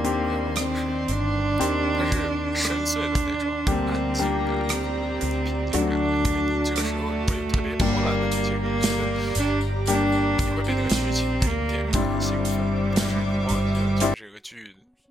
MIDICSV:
0, 0, Header, 1, 6, 480
1, 0, Start_track
1, 0, Key_signature, -2, "minor"
1, 0, Tempo, 1034483
1, 1701, Time_signature, 4, 2, 24, 8
1, 6561, End_track
2, 0, Start_track
2, 0, Title_t, "Analog synth pad"
2, 0, Program_c, 0, 89
2, 0, Note_on_c, 0, 51, 89
2, 0, Note_on_c, 0, 74, 78
2, 0, Note_on_c, 0, 84, 85
2, 733, Note_off_c, 0, 74, 0
2, 739, Note_on_c, 0, 74, 73
2, 1684, Note_off_c, 0, 51, 0
2, 1684, Note_off_c, 0, 84, 0
2, 1690, Note_off_c, 0, 74, 0
2, 1696, Note_on_c, 0, 74, 76
2, 1699, Note_on_c, 0, 67, 83
2, 1700, Note_on_c, 0, 82, 93
2, 2651, Note_off_c, 0, 67, 0
2, 2651, Note_off_c, 0, 82, 0
2, 2654, Note_on_c, 0, 81, 90
2, 2657, Note_on_c, 0, 66, 77
2, 3600, Note_off_c, 0, 74, 0
2, 3608, Note_off_c, 0, 81, 0
2, 3609, Note_off_c, 0, 66, 0
2, 3613, Note_on_c, 0, 82, 89
2, 3615, Note_on_c, 0, 67, 90
2, 3617, Note_on_c, 0, 74, 76
2, 5518, Note_off_c, 0, 82, 0
2, 5519, Note_off_c, 0, 67, 0
2, 5521, Note_off_c, 0, 74, 0
2, 5538, Note_on_c, 0, 86, 88
2, 5539, Note_on_c, 0, 72, 81
2, 5541, Note_on_c, 0, 76, 75
2, 6561, Note_off_c, 0, 72, 0
2, 6561, Note_off_c, 0, 76, 0
2, 6561, Note_off_c, 0, 86, 0
2, 6561, End_track
3, 0, Start_track
3, 0, Title_t, "Cello"
3, 0, Program_c, 1, 42
3, 0, Note_on_c, 1, 58, 84
3, 280, Note_on_c, 1, 60, 83
3, 287, Note_off_c, 1, 58, 0
3, 518, Note_on_c, 1, 62, 108
3, 525, Note_off_c, 1, 60, 0
3, 1230, Note_off_c, 1, 62, 0
3, 1244, Note_on_c, 1, 62, 97
3, 1724, Note_on_c, 1, 60, 91
3, 1731, Note_off_c, 1, 62, 0
3, 1959, Note_on_c, 1, 58, 76
3, 1966, Note_off_c, 1, 60, 0
3, 2195, Note_on_c, 1, 60, 82
3, 2202, Note_off_c, 1, 58, 0
3, 2674, Note_on_c, 1, 62, 87
3, 2681, Note_off_c, 1, 60, 0
3, 2700, Note_on_c, 1, 60, 70
3, 2707, Note_off_c, 1, 62, 0
3, 2739, Note_on_c, 1, 62, 98
3, 2746, Note_off_c, 1, 60, 0
3, 3148, Note_off_c, 1, 62, 0
3, 3160, Note_on_c, 1, 57, 91
3, 3634, Note_on_c, 1, 58, 104
3, 3641, Note_off_c, 1, 57, 0
3, 3987, Note_off_c, 1, 58, 0
3, 3999, Note_on_c, 1, 58, 98
3, 4332, Note_off_c, 1, 58, 0
3, 4357, Note_on_c, 1, 62, 102
3, 4450, Note_off_c, 1, 62, 0
3, 4595, Note_on_c, 1, 62, 107
3, 4929, Note_off_c, 1, 62, 0
3, 4956, Note_on_c, 1, 60, 98
3, 5319, Note_on_c, 1, 58, 94
3, 5326, Note_off_c, 1, 60, 0
3, 5558, Note_on_c, 1, 55, 96
3, 5565, Note_off_c, 1, 58, 0
3, 6561, Note_off_c, 1, 55, 0
3, 6561, End_track
4, 0, Start_track
4, 0, Title_t, "Grand piano"
4, 0, Program_c, 2, 0
4, 0, Control_c, 2, 64, 127
4, 0, Note_on_c, 2, 51, 55
4, 0, Note_on_c, 2, 60, 64
4, 0, Note_on_c, 2, 62, 59
4, 0, Note_on_c, 2, 63, 55
4, 0, Note_on_c, 2, 67, 71
4, 19, Note_off_c, 2, 60, 0
4, 19, Note_off_c, 2, 62, 0
4, 19, Note_on_c, 2, 60, 61
4, 19, Note_on_c, 2, 62, 52
4, 21, Note_off_c, 2, 67, 0
4, 21, Note_on_c, 2, 67, 68
4, 483, Note_off_c, 2, 51, 0
4, 704, Note_off_c, 2, 60, 0
4, 704, Note_off_c, 2, 62, 0
4, 705, Note_off_c, 2, 67, 0
4, 739, Note_on_c, 2, 62, 56
4, 740, Note_on_c, 2, 51, 61
4, 740, Note_on_c, 2, 60, 67
4, 741, Note_on_c, 2, 67, 68
4, 1652, Note_off_c, 2, 51, 0
4, 1652, Note_off_c, 2, 60, 0
4, 1652, Note_off_c, 2, 62, 0
4, 1653, Note_off_c, 2, 67, 0
4, 1703, Note_on_c, 2, 55, 64
4, 1704, Note_on_c, 2, 50, 58
4, 1705, Note_on_c, 2, 58, 60
4, 1705, Note_on_c, 2, 67, 74
4, 1706, Control_c, 2, 64, 0
4, 1706, Note_on_c, 2, 62, 64
4, 1708, Note_off_c, 2, 63, 0
4, 1774, Control_c, 2, 64, 127
4, 1930, Note_off_c, 2, 55, 0
4, 1931, Note_off_c, 2, 58, 0
4, 1931, Note_off_c, 2, 62, 0
4, 1931, Note_off_c, 2, 67, 0
4, 1945, Note_on_c, 2, 55, 57
4, 1946, Note_on_c, 2, 58, 63
4, 1946, Note_on_c, 2, 62, 63
4, 1947, Note_on_c, 2, 67, 68
4, 2404, Note_off_c, 2, 50, 0
4, 2627, Note_off_c, 2, 55, 0
4, 2627, Note_off_c, 2, 58, 0
4, 2627, Note_off_c, 2, 62, 0
4, 2628, Note_off_c, 2, 67, 0
4, 2661, Note_on_c, 2, 54, 62
4, 2661, Note_on_c, 2, 57, 61
4, 2662, Note_on_c, 2, 50, 54
4, 2665, Note_on_c, 2, 62, 59
4, 2666, Note_on_c, 2, 66, 67
4, 2668, Control_c, 2, 64, 0
4, 2751, Control_c, 2, 64, 127
4, 3363, Note_off_c, 2, 50, 0
4, 3573, Note_off_c, 2, 54, 0
4, 3573, Note_off_c, 2, 57, 0
4, 3575, Note_off_c, 2, 62, 0
4, 3575, Note_off_c, 2, 66, 0
4, 3619, Note_on_c, 2, 55, 69
4, 3622, Note_on_c, 2, 58, 64
4, 3623, Note_on_c, 2, 43, 60
4, 3625, Note_on_c, 2, 62, 62
4, 3626, Control_c, 2, 64, 0
4, 3626, Note_on_c, 2, 67, 72
4, 3717, Control_c, 2, 64, 127
4, 4324, Note_off_c, 2, 43, 0
4, 4532, Note_off_c, 2, 55, 0
4, 4534, Note_off_c, 2, 58, 0
4, 4535, Note_off_c, 2, 62, 0
4, 4535, Note_off_c, 2, 67, 0
4, 4581, Note_on_c, 2, 55, 62
4, 4582, Note_on_c, 2, 58, 53
4, 4583, Note_on_c, 2, 62, 54
4, 4585, Note_on_c, 2, 67, 71
4, 5493, Note_off_c, 2, 55, 0
4, 5493, Note_off_c, 2, 58, 0
4, 5494, Note_off_c, 2, 62, 0
4, 5495, Note_off_c, 2, 67, 0
4, 5543, Note_on_c, 2, 55, 68
4, 5543, Note_on_c, 2, 60, 65
4, 5544, Note_on_c, 2, 43, 65
4, 5544, Note_on_c, 2, 64, 74
4, 5546, Control_c, 2, 64, 0
4, 5546, Note_on_c, 2, 62, 70
4, 5626, Control_c, 2, 64, 127
4, 6244, Note_off_c, 2, 43, 0
4, 6454, Note_off_c, 2, 55, 0
4, 6454, Note_off_c, 2, 60, 0
4, 6455, Note_off_c, 2, 62, 0
4, 6455, Note_off_c, 2, 64, 0
4, 6501, Note_on_c, 2, 55, 84
4, 6503, Note_on_c, 2, 60, 65
4, 6504, Note_on_c, 2, 62, 72
4, 6505, Note_on_c, 2, 64, 86
4, 6561, Note_off_c, 2, 55, 0
4, 6561, Note_off_c, 2, 60, 0
4, 6561, Note_off_c, 2, 62, 0
4, 6561, Note_off_c, 2, 64, 0
4, 6561, End_track
5, 0, Start_track
5, 0, Title_t, "Fretless electric bass"
5, 0, Program_c, 3, 35
5, 0, Note_on_c, 3, 39, 90
5, 482, Note_off_c, 3, 39, 0
5, 504, Note_on_c, 3, 31, 81
5, 726, Note_off_c, 3, 31, 0
5, 744, Note_on_c, 3, 39, 86
5, 1684, Note_off_c, 3, 39, 0
5, 1702, Note_on_c, 3, 38, 94
5, 2403, Note_off_c, 3, 38, 0
5, 2423, Note_on_c, 3, 38, 73
5, 2645, Note_off_c, 3, 38, 0
5, 2664, Note_on_c, 3, 38, 96
5, 3604, Note_off_c, 3, 38, 0
5, 3618, Note_on_c, 3, 31, 101
5, 4321, Note_off_c, 3, 31, 0
5, 4341, Note_on_c, 3, 31, 79
5, 4802, Note_off_c, 3, 31, 0
5, 4820, Note_on_c, 3, 31, 85
5, 5044, Note_off_c, 3, 31, 0
5, 5060, Note_on_c, 3, 34, 86
5, 5284, Note_off_c, 3, 34, 0
5, 5301, Note_on_c, 3, 38, 88
5, 5524, Note_off_c, 3, 38, 0
5, 5538, Note_on_c, 3, 31, 101
5, 6241, Note_off_c, 3, 31, 0
5, 6264, Note_on_c, 3, 31, 92
5, 6561, Note_off_c, 3, 31, 0
5, 6561, End_track
6, 0, Start_track
6, 0, Title_t, "Drums"
6, 21, Note_on_c, 9, 42, 58
6, 68, Note_off_c, 9, 42, 0
6, 259, Note_on_c, 9, 42, 79
6, 264, Note_on_c, 9, 37, 103
6, 305, Note_off_c, 9, 42, 0
6, 310, Note_off_c, 9, 37, 0
6, 503, Note_on_c, 9, 42, 56
6, 549, Note_off_c, 9, 42, 0
6, 746, Note_on_c, 9, 42, 74
6, 792, Note_off_c, 9, 42, 0
6, 984, Note_on_c, 9, 36, 85
6, 984, Note_on_c, 9, 42, 69
6, 1030, Note_off_c, 9, 36, 0
6, 1031, Note_off_c, 9, 42, 0
6, 1220, Note_on_c, 9, 42, 79
6, 1229, Note_on_c, 9, 37, 91
6, 1267, Note_off_c, 9, 42, 0
6, 1276, Note_off_c, 9, 37, 0
6, 1463, Note_on_c, 9, 36, 83
6, 1466, Note_on_c, 9, 42, 66
6, 1509, Note_off_c, 9, 36, 0
6, 1512, Note_off_c, 9, 42, 0
6, 1702, Note_on_c, 9, 36, 94
6, 1703, Note_on_c, 9, 42, 80
6, 1749, Note_off_c, 9, 36, 0
6, 1749, Note_off_c, 9, 42, 0
6, 1827, Note_on_c, 9, 37, 29
6, 1873, Note_off_c, 9, 37, 0
6, 1941, Note_on_c, 9, 42, 56
6, 1988, Note_off_c, 9, 42, 0
6, 2177, Note_on_c, 9, 42, 74
6, 2182, Note_on_c, 9, 37, 110
6, 2223, Note_off_c, 9, 42, 0
6, 2228, Note_off_c, 9, 37, 0
6, 2417, Note_on_c, 9, 42, 60
6, 2464, Note_off_c, 9, 42, 0
6, 2659, Note_on_c, 9, 42, 84
6, 2705, Note_off_c, 9, 42, 0
6, 2899, Note_on_c, 9, 42, 70
6, 2901, Note_on_c, 9, 36, 79
6, 2946, Note_off_c, 9, 42, 0
6, 2947, Note_off_c, 9, 36, 0
6, 3136, Note_on_c, 9, 42, 76
6, 3145, Note_on_c, 9, 37, 94
6, 3182, Note_off_c, 9, 42, 0
6, 3191, Note_off_c, 9, 37, 0
6, 3376, Note_on_c, 9, 42, 73
6, 3378, Note_on_c, 9, 36, 94
6, 3423, Note_off_c, 9, 42, 0
6, 3425, Note_off_c, 9, 36, 0
6, 3498, Note_on_c, 9, 36, 89
6, 3544, Note_off_c, 9, 36, 0
6, 3616, Note_on_c, 9, 49, 89
6, 3617, Note_on_c, 9, 54, 46
6, 3618, Note_on_c, 9, 36, 103
6, 3662, Note_off_c, 9, 49, 0
6, 3664, Note_off_c, 9, 54, 0
6, 3665, Note_off_c, 9, 36, 0
6, 3858, Note_on_c, 9, 42, 59
6, 3864, Note_on_c, 9, 54, 44
6, 3905, Note_off_c, 9, 42, 0
6, 3911, Note_off_c, 9, 54, 0
6, 4096, Note_on_c, 9, 42, 80
6, 4101, Note_on_c, 9, 38, 98
6, 4101, Note_on_c, 9, 54, 76
6, 4143, Note_off_c, 9, 42, 0
6, 4147, Note_off_c, 9, 54, 0
6, 4148, Note_off_c, 9, 38, 0
6, 4338, Note_on_c, 9, 42, 66
6, 4343, Note_on_c, 9, 54, 47
6, 4385, Note_off_c, 9, 42, 0
6, 4389, Note_off_c, 9, 54, 0
6, 4458, Note_on_c, 9, 54, 31
6, 4504, Note_off_c, 9, 54, 0
6, 4573, Note_on_c, 9, 54, 38
6, 4581, Note_on_c, 9, 42, 89
6, 4620, Note_off_c, 9, 54, 0
6, 4627, Note_off_c, 9, 42, 0
6, 4697, Note_on_c, 9, 54, 28
6, 4743, Note_off_c, 9, 54, 0
6, 4818, Note_on_c, 9, 54, 45
6, 4821, Note_on_c, 9, 36, 76
6, 4822, Note_on_c, 9, 42, 63
6, 4865, Note_off_c, 9, 54, 0
6, 4868, Note_off_c, 9, 36, 0
6, 4869, Note_off_c, 9, 42, 0
6, 4938, Note_on_c, 9, 54, 32
6, 4985, Note_off_c, 9, 54, 0
6, 5055, Note_on_c, 9, 42, 78
6, 5059, Note_on_c, 9, 54, 73
6, 5065, Note_on_c, 9, 38, 102
6, 5102, Note_off_c, 9, 42, 0
6, 5105, Note_off_c, 9, 54, 0
6, 5111, Note_off_c, 9, 38, 0
6, 5177, Note_on_c, 9, 54, 47
6, 5223, Note_off_c, 9, 54, 0
6, 5299, Note_on_c, 9, 36, 94
6, 5299, Note_on_c, 9, 42, 70
6, 5345, Note_off_c, 9, 42, 0
6, 5346, Note_off_c, 9, 36, 0
6, 5424, Note_on_c, 9, 54, 29
6, 5471, Note_off_c, 9, 54, 0
6, 5535, Note_on_c, 9, 42, 91
6, 5536, Note_on_c, 9, 54, 46
6, 5539, Note_on_c, 9, 36, 101
6, 5582, Note_off_c, 9, 42, 0
6, 5583, Note_off_c, 9, 54, 0
6, 5586, Note_off_c, 9, 36, 0
6, 5665, Note_on_c, 9, 38, 30
6, 5711, Note_off_c, 9, 38, 0
6, 5777, Note_on_c, 9, 42, 61
6, 5781, Note_on_c, 9, 54, 42
6, 5823, Note_off_c, 9, 42, 0
6, 5827, Note_off_c, 9, 54, 0
6, 6014, Note_on_c, 9, 42, 86
6, 6019, Note_on_c, 9, 38, 108
6, 6020, Note_on_c, 9, 54, 78
6, 6061, Note_off_c, 9, 42, 0
6, 6066, Note_off_c, 9, 38, 0
6, 6066, Note_off_c, 9, 54, 0
6, 6258, Note_on_c, 9, 42, 58
6, 6261, Note_on_c, 9, 54, 45
6, 6305, Note_off_c, 9, 42, 0
6, 6307, Note_off_c, 9, 54, 0
6, 6379, Note_on_c, 9, 54, 32
6, 6425, Note_off_c, 9, 54, 0
6, 6498, Note_on_c, 9, 42, 87
6, 6498, Note_on_c, 9, 54, 33
6, 6544, Note_off_c, 9, 42, 0
6, 6544, Note_off_c, 9, 54, 0
6, 6561, End_track
0, 0, End_of_file